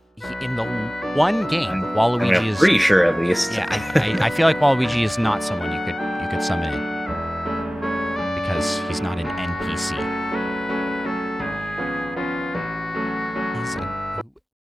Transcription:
Already playing: B1 F#3 B3 D4
0.21 B1 B4
0.63 F#3 B3 D4
1.02 F#3 B3 D4 D5
1.42 F#3 B3 D4 E5
1.82 F#3 B3 D4
2.19 F#3 B3 D4 D5
2.54 C#2 C#5
2.96 F#3 A#3 E4
3.31 F#3 A#3 E4 A#4
3.69 D2 B4
4.07 F#3 B3 D4
4.46 F#3 B3 D4
4.84 D2 D5
5.23 F#3 A3 D4
5.60 F#3 A3 D4 F#5
5.98 F#3 A3 D4 G5
6.35 F#3 A3 D4
6.69 F#3 A3 D4 F#5
7.07 E1 E2 E5
7.45 G3 A3 C#4
7.82 G3 A3 C#4 C#5
8.16 F#2 D5
8.55 F#3 A3 D4
8.89 F#3 A3 D4
9.23 F#1 F#2 F#4
9.60 F#3 A3 C#4
9.97 F#3 A3 C#4 A4
10.32 F#3 A3 C#4 B4
10.69 F#3 A3 C#4
11.04 F#3 A3 C#4 A4
11.40 G#1 G#4
11.78 F3 B3 C#4
12.16 F3 B3 C#4 F4
12.55 A1 F#4
12.94 F#3 A3 C#4
13.35 F#3 A3 C#4
13.77 G1 E5
14.18 G3 B3 E4

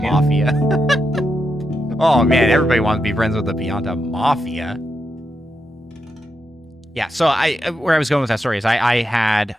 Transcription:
Already playing: D2 A2 A4 F#5
0.11 D3
0.61 A3
1.14 F#3
1.70 A2
2.14 E2
2.21 B2
2.27 E3 E5
2.35 B3
2.41 G4
2.48 B4

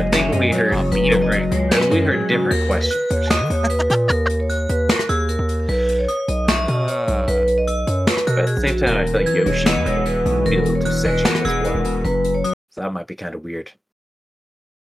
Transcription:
Already playing: F#1 F#2 F#3 G#3
0.12 C#4 E5, finger snap, snare, closed hi-hat
0.32 F#2 G#3 D#5, closed hi-hat
0.52 F#3 C#5, closed hi-hat
0.72 F#1 C#3, open hi-hat
0.92 F#1 F#2 B4, closed hi-hat
1.12 closed hi-hat
1.22 D#5
1.32 F#3, closed hi-hat
1.52 C#2 G#3 C#5, closed hi-hat
1.71 C#4 B4, finger snap, snare, closed hi-hat
1.81 cross-stick
1.91 F#2 G#3 A#4, closed hi-hat
2.11 F#3 G#4
2.31 C#3 F#4
2.51 D#2 A#4, crash
2.71 closed hi-hat
2.81 B4
2.91 F#6, closed hi-hat
3.10 D#2 C#5, closed hi-hat
3.30 D#5 D#6, finger snap, snare, closed hi-hat
3.40 D#3
3.50 D#2 C#5, closed hi-hat
3.70 B4, closed hi-hat
3.90 A#2, closed hi-hat
4.10 D#2 A#4, closed hi-hat
4.30 closed hi-hat
4.39 C#5
4.50 F#6, closed hi-hat
4.69 D#2 B4, closed hi-hat
4.89 A#4, finger snap, snare, closed hi-hat
4.99 cross-stick
5.09 D#2 G#4 E6, closed hi-hat
5.29 A#4, closed hi-hat
5.39 D#2
5.49 closed hi-hat
5.69 B1 B4, closed hi-hat
5.89 closed hi-hat
5.99 C#5
6.08 D#6, closed hi-hat
6.28 B1 D#5, closed hi-hat
6.48 E5 C#6, finger snap, snare, closed hi-hat
6.68 B2 D#5, closed hi-hat
6.88 C#5, closed hi-hat
7.08 B1, closed hi-hat
7.28 B1 B4, closed hi-hat
7.48 closed hi-hat
7.58 D#5
7.67 E6, closed hi-hat
7.87 F#2 C#5, closed hi-hat
8.07 B4, finger snap, snare, closed hi-hat
8.17 cross-stick
8.27 B2 A#4 F#6, closed hi-hat
8.47 G#4, closed hi-hat
8.57 A#1
8.67 F#4, cross-stick, closed hi-hat
8.86 E1 E2 A#4, closed hi-hat
9.07 closed hi-hat
9.16 B4
9.26 E3 G#6, closed hi-hat
9.46 E1 G#3 C#5, closed hi-hat
9.66 B3 D#5 E6, finger snap, snare, closed hi-hat
9.76 E2
9.86 E1 G#3 C#5, closed hi-hat
10.06 E3 B4, closed hi-hat
10.26 B1 B2, closed hi-hat
10.46 E1 E2 A#4, closed hi-hat
10.66 closed hi-hat
10.75 C#5
10.85 E3 F#6, closed hi-hat
11.05 E1 G#3 B4, open hi-hat
11.25 B3 A#4, finger snap, snare, closed hi-hat
11.35 cross-stick
11.45 E1 G#3 G#4 E6, closed hi-hat
11.65 E3 A#4, closed hi-hat
11.75 E1
11.85 B2, closed hi-hat
12.05 F#1 F#2 B4, closed hi-hat
12.24 closed hi-hat
12.34 C#5
12.44 F#3 D#6, closed hi-hat

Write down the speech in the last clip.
I think we Like, heard oh, Beedle would be different. We heard different questions or something. Uh, but at the same time, I feel like Yoshi might be a little too sentient as well. So that might be kind of weird.